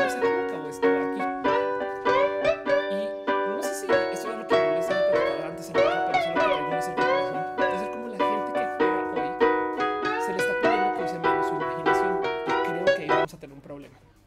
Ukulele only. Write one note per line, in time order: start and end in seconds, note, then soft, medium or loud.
0.00 0.21 C#4 soft
0.00 0.22 F#4 medium
0.00 0.22 C#5 medium
0.21 0.82 C#4 medium
0.21 0.82 F#4 medium
0.21 0.81 A#4 medium
0.21 0.83 C#5 medium
0.82 1.20 C#4 medium
0.82 1.19 F#4 medium
0.82 1.20 A#4 medium
0.82 1.18 C#5 medium
1.19 1.44 C#4 soft
1.19 1.45 F#4 medium
1.19 1.45 C#5 medium
1.44 1.81 D4 medium
1.44 1.80 G4 medium
1.44 1.81 B4 medium
1.44 1.79 D5 medium
1.80 2.05 D4 soft
1.80 2.05 G4 soft
1.80 2.05 D5 medium
2.05 2.42 D4 medium
2.05 2.41 G4 medium
2.05 2.42 B4 medium
2.05 2.40 D5 medium
2.41 2.65 D4 soft
2.41 2.66 G4 medium
2.41 2.66 D5 medium
2.65 3.27 D4 medium
2.65 3.27 G4 medium
2.65 3.26 B4 medium
2.65 3.27 D5 medium
3.27 3.64 D4 medium
3.27 3.63 G4 medium
3.27 3.64 B4 medium
3.27 3.62 D5 medium
3.63 3.89 D4 soft
3.63 3.89 G4 medium
3.63 3.89 D5 medium
3.89 4.25 E4 medium
3.89 4.25 F#4 medium
3.89 4.24 A#4 medium
3.89 4.23 C#5 medium
4.25 4.50 E4 soft
4.25 4.50 F#4 soft
4.25 4.50 C#5 medium
4.50 4.87 E4 medium
4.50 4.86 F#4 loud
4.50 4.87 A#4 medium
4.50 4.88 C#5 loud
4.87 5.12 E4 soft
4.87 5.12 F#4 medium
5.12 5.73 E4 medium
5.12 5.75 F#4 medium
5.12 5.73 A#4 medium
5.12 5.74 C#5 medium
5.74 6.10 E4 medium
5.74 6.09 F#4 medium
5.74 6.09 A#4 medium
5.74 6.08 C#5 medium
6.10 6.36 E4 soft
6.10 6.35 F#4 soft
6.10 6.35 C#5 soft
6.35 6.72 D4 medium
6.35 6.71 F#4 medium
6.35 6.72 B4 medium
6.35 6.70 D5 medium
6.71 6.97 D4 soft
6.71 6.97 F#4 soft
6.71 6.97 D5 medium
6.97 7.34 D4 medium
6.97 7.33 F#4 medium
6.97 7.33 B4 medium
7.34 7.57 D4 soft
7.34 7.58 F#4 soft
7.58 8.18 D4 medium
7.58 8.20 F#4 medium
7.58 8.19 B4 medium
7.58 8.19 D5 medium
8.19 8.56 D4 medium
8.19 8.55 F#4 medium
8.19 8.56 B4 medium
8.19 8.54 D5 medium
8.55 8.79 D4 soft
8.55 8.79 F#4 medium
8.55 8.80 D5 medium
8.80 9.16 D#4 medium
8.80 9.16 F#4 medium
8.80 9.16 A#4 medium
8.80 9.15 B4 medium
9.16 9.40 D#4 soft
9.16 9.40 F#4 soft
9.16 9.41 B4 medium
9.40 9.78 D#4 loud
9.40 9.77 F#4 medium
9.40 9.77 A#4 medium
9.40 9.76 B4 loud
9.77 10.01 D#4 soft
9.77 10.01 F#4 soft
9.77 10.02 B4 soft
10.02 10.62 D#4 medium
10.02 10.63 F#4 medium
10.63 10.99 D#4 medium
10.63 10.99 F#4 medium
10.63 11.00 A#4 medium
10.63 10.97 B4 medium
10.98 11.24 D#4 soft
10.98 11.23 F#4 soft
10.98 11.23 B4 soft
11.24 11.61 E4 medium
11.24 11.60 F#4 medium
11.24 11.60 G4 medium
11.24 11.59 B4 loud
11.60 11.85 E4 soft
11.60 11.86 F#4 medium
11.60 11.85 B4 medium
11.86 12.21 E4 loud
11.86 12.21 F#4 medium
11.86 12.22 G4 medium
11.86 12.23 B4 loud
12.22 12.46 E4 soft
12.22 12.47 F#4 soft
12.47 13.08 E4 medium
12.47 13.09 F#4 medium
12.47 13.07 G4 medium
12.47 13.09 B4 medium
13.09 13.25 E4 medium
13.09 13.25 F#4 medium
13.09 13.25 G4 medium
13.09 13.25 B4 medium